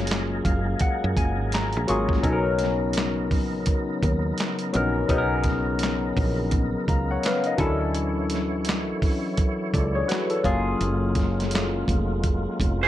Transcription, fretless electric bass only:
Already playing: F#1
0.46 F#1
1.04 F#2
1.17 F#1
1.40 G#1
1.77 A#1
1.90 G#1
2.24 B1
3.32 A#1
4.03 D#2
4.75 A#1
5.10 B1
6.17 A#1
6.88 C#2
7.59 D2
9.74 C#2
10.45 F#1
10.81 F#1
11.89 F1
12.60 F1

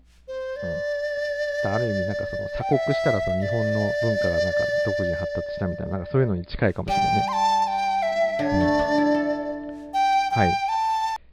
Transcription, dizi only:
0.28 C5
0.56 D5
2.60 G5
2.72 E5
3.29 E5
3.39 D5 E5
6.89 G5
7.28 C6
7.33 A5
7.62 A5
7.67 G5
8.02 E5
8.42 C#5
8.54 D5
9.94 G5
10.31 G5
10.68 A5

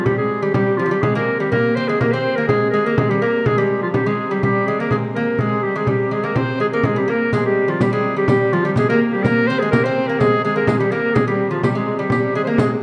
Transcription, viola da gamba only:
0.07 G3
0.20 G#3
0.56 G3
0.81 F3
0.86 F3
0.93 G3
1.05 G#3
1.42 G3
1.54 A#3
2.02 A#3
2.14 C4
2.38 A#3
2.49 G#3
2.73 G#3
2.85 A#3
2.98 G#3
3.09 G3
3.22 A#3
3.47 G#3
3.82 F3
3.94 G3
4.05 G#3
4.31 G3
4.43 G3
4.79 A#3
4.92 G#3
5.17 A#3
5.40 G#3
5.65 G3
5.77 G#3
5.89 G3
6.14 G#3
6.37 C4
6.62 G#3
6.74 A#3
6.85 G#3
6.99 G3
7.10 A#3
7.34 G#3
7.45 G3
7.81 G3
8.18 G3
8.30 G3
8.54 F3
8.67 G3
8.78 G#3
8.90 A#3
9.15 G3
9.27 A#3
9.50 C4
9.62 G#3
9.74 A#3
9.85 C4
10.21 G#3
10.46 G#3
10.70 G#3
10.82 G3
10.93 A#3
11.17 G#3
11.28 G3
11.51 F3
11.63 G3
11.75 G#3
12.00 G3
12.11 G3
12.47 A#3
12.58 G#3

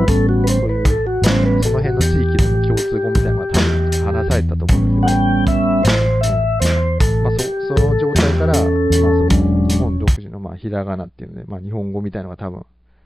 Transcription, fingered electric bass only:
0.08 A1
1.22 A1
1.99 E2
2.39 A1
3.15 A1
3.54 E2
4.30 E2
4.69 A1
5.85 A1
6.61 E2
7.00 A1
7.77 A1
8.15 E2
8.90 E2
9.30 E1

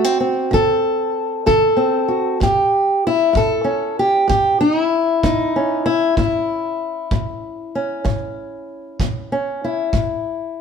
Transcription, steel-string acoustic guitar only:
Already playing: D3 F#4
0.04 C4
0.20 C4
0.51 D3 A4
1.46 D3 A4
1.77 C4
2.08 F#4
2.40 A2 G4
3.07 E4
3.33 A2 A4
3.64 C#4
3.99 G4
4.28 A2 G4
4.61 D#4
4.81 E4
5.24 A2 D#4
5.56 C#4
5.86 E4
6.17 A2 E4
7.12 A2
7.75 C#4
8.05 A2
9.01 A2
9.32 C#4
9.64 E4
9.94 A2

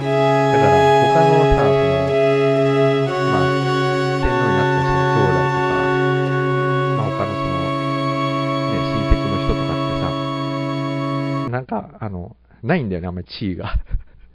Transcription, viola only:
0.04 G#4
0.55 G#4
1.08 G#4
1.60 G#4
2.09 G#4
2.59 G#4
3.09 F#4
3.64 F#4
4.22 F#4
4.86 F#4
5.54 F#4
6.31 F#4
7.10 E4

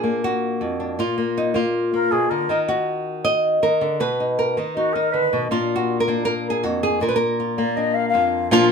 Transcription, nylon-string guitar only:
Already playing: A#2 D4 G#4
0.04 A#3
0.24 F#4
0.61 F2
0.80 D4
0.99 A#2 F4
1.18 A#3
1.37 D#4
1.54 A#3 F4
1.94 A#3
2.12 B2
2.31 D3
2.49 D#3 D#4 A#4 D#5
2.68 F#4
3.25 D#5
3.62 D#3 A#4
3.81 D3
4.00 B2 B4
4.20 D#4
4.39 A#4
4.57 D#3 D#4
4.77 D#4
4.95 D#4
5.14 D3
5.33 B2
5.51 A#2 A#3 D4 F4
5.76 F#4
6.00 A#4
6.08 A#3 D4
6.25 A#4
6.50 G#4
6.63 F2 F#4
6.83 G#4
7.01 A#2 A#4
7.09 B4
7.16 A#4
7.40 F4
7.58 A#3
7.77 D4
8.14 F2 F4
8.51 A#2 F3 A#3 D4 F4

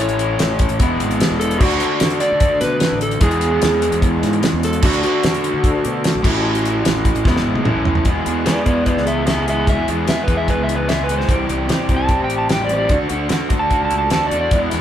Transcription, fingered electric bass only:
Already playing: A1
0.40 A1
0.70 A1
0.80 E1
1.01 G#1
1.31 E1
1.61 D2
2.02 D3
2.32 D3
2.61 B2
2.92 A1
3.21 E2
3.63 E2
3.93 E2
4.23 G#2
4.53 E2
4.84 D2
5.24 D3
5.54 D3
5.85 B2
6.15 B1
6.24 A1
6.86 A1
7.15 A1
7.25 E1
7.45 G#1
7.66 A1
7.76 B1
8.06 E2
8.17 E2
8.26 E2
8.47 E3
8.67 E2
8.97 C#2
9.77 E2
9.88 E2
10.08 E3
10.28 E2
10.58 C#2
11.29 C2
11.39 C2
11.49 C2
11.69 C3
11.89 C2
12.20 A1
12.90 D2
13.02 D2
13.11 D2
13.31 D3
13.50 D2
13.81 C#2
13.92 C#2
14.12 D2
14.31 E2
14.52 E2
14.63 E2
14.73 E2

